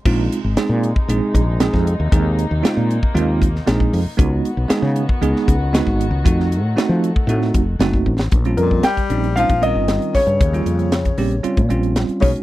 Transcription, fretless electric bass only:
0.06 0.27 A#1 medium
0.44 0.55 G#1 medium
0.57 muted fretless electric bass stroke soft
0.69 0.91 A#2 medium
1.08 1.19 A#1 medium
1.34 1.67 A#1 medium
1.73 1.95 F2 medium
2.00 2.10 D#2 medium
2.12 2.45 D#2 loud
2.51 2.62 D#2 medium
2.77 2.99 A#2 medium
3.15 3.59 D#2 loud
3.68 3.89 A#1 medium
3.93 4.04 F2 medium
4.06 muted fretless electric bass stroke soft
4.19 4.41 C#2 loud
4.57 4.68 B1 medium
4.82 5.05 C#3 medium
5.22 5.33 C#2 medium
5.48 5.81 C#2 medium
5.87 6.09 G#1 medium
6.11 6.22 C#2 medium
6.26 6.63 F2 medium
6.63 6.74 A2 medium
6.89 7.12 F3 medium
7.27 7.50 A2 medium
7.55 7.78 F1 medium
7.79 8.03 F#1 medium
8.06 8.30 A1 medium
8.32 8.54 A#1 medium
8.57 8.80 F2 medium
9.10 9.44 A#1 medium
9.50 9.72 A#1 medium
9.75 9.98 G1 medium
10.27 10.38 G2 medium
10.41 10.63 D#2 medium
10.66 11.11 F2 medium
11.18 11.40 A#1 medium
11.57 11.69 A#2 medium
11.71 12.04 A#1 medium
12.09 muted fretless electric bass stroke soft
12.22 12.34 B1 medium

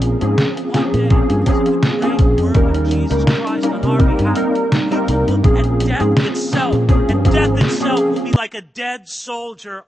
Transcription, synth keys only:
0.00 0.16 F3 medium
0.00 0.16 A#3 medium
0.00 0.16 C4 medium
0.00 0.17 C#4 medium
0.00 0.17 G#4 loud
0.20 0.70 F3 medium
0.20 0.70 A#3 medium
0.20 0.70 C4 medium
0.20 0.70 C#4 medium
0.20 0.70 G#4 medium
0.74 1.06 F3 medium
0.74 1.06 A#3 medium
0.74 1.06 C4 medium
0.74 1.07 C#4 medium
0.74 1.07 G#4 medium
1.09 1.42 F3 loud
1.09 1.42 A#3 medium
1.09 1.43 C4 medium
1.09 1.43 C#4 medium
1.09 1.43 G#4 loud
1.46 1.97 F3 loud
1.46 1.98 A#3 medium
1.46 1.98 C4 medium
1.46 1.98 C#4 medium
1.46 1.98 G#4 loud
2.01 2.51 F3 loud
2.01 2.51 A#3 medium
2.01 2.51 C4 medium
2.01 2.51 C#4 medium
2.01 2.51 G#4 loud
2.54 3.06 G3 medium
2.54 3.06 A#3 medium
2.54 3.06 C#4 medium
2.54 3.06 D#4 medium
2.54 3.06 A#4 loud
3.09 3.59 G3 medium
3.09 3.59 A#3 medium
3.09 3.59 C#4 medium
3.09 3.59 D#4 medium
3.09 3.60 A#4 medium
3.62 3.95 G3 medium
3.62 3.95 A#3 medium
3.62 3.95 C#4 medium
3.62 3.96 D#4 medium
3.62 3.96 A#4 medium
3.98 4.31 G3 medium
3.98 4.31 A#3 medium
3.98 4.31 C4 medium
3.98 4.32 D#4 medium
3.98 4.32 A#4 loud
4.34 4.86 G3 loud
4.34 4.86 A#3 medium
4.34 4.86 C4 medium
4.34 4.87 D#4 medium
4.34 4.87 A#4 loud
4.90 5.40 G3 loud
4.90 5.40 A#3 medium
4.90 5.40 C4 medium
4.90 5.40 D#4 medium
4.90 5.40 A#4 loud
5.42 5.94 F3 medium
5.42 5.95 A#3 medium
5.42 5.95 C4 medium
5.42 5.95 C#4 medium
5.42 5.95 G#4 loud
5.99 6.48 F3 medium
5.99 6.48 A#3 medium
5.99 6.48 C4 medium
5.99 6.49 C#4 medium
5.99 6.49 G#4 medium
6.52 6.84 F3 medium
6.52 6.85 A#3 medium
6.52 6.85 C4 medium
6.52 6.85 C#4 medium
6.52 6.85 G#4 medium
6.88 7.21 F3 medium
6.88 7.21 A#3 medium
6.88 7.21 C4 medium
6.88 7.21 C#4 medium
6.88 7.21 G#4 loud
7.25 7.76 F3 loud
7.25 7.76 A#3 medium
7.25 7.76 C4 medium
7.25 7.76 C#4 medium
7.25 7.77 G#4 loud
7.80 8.29 F3 medium
7.80 8.29 A#3 medium
7.80 8.30 C4 medium
7.80 8.30 C#4 medium
7.80 8.30 G#4 loud

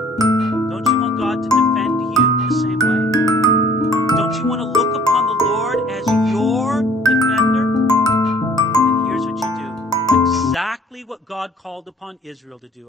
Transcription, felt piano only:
0.00 0.14 E3 medium
0.00 0.20 G#4 soft
0.00 0.20 B4 medium
0.18 2.11 A2 medium
0.52 1.17 E4 soft
0.85 1.50 C4 soft
1.19 1.83 E4 soft
1.52 2.14 C4 medium
1.85 2.15 E4 soft
2.18 4.08 B2 medium
2.50 3.13 D#4 medium
2.82 3.45 A3 soft
3.14 3.79 D#4 medium
3.47 4.09 A3 medium
3.80 4.11 D#4 soft
4.11 6.03 E3 medium
4.43 5.70 B3 medium
4.75 5.39 G#4 soft
5.41 6.05 G#4 soft
5.74 6.06 B4 soft
6.06 8.03 A2 medium
6.39 7.06 C4 soft
6.73 7.38 A3 soft
7.07 7.72 C4 soft
7.40 8.05 A3 medium
7.74 8.06 C4 soft
8.07 10.05 A2 medium
8.41 9.72 E3 soft
8.76 10.06 C4 soft
9.10 10.07 E4 soft
10.11 10.54 F2 medium
10.43 10.54 C3 soft

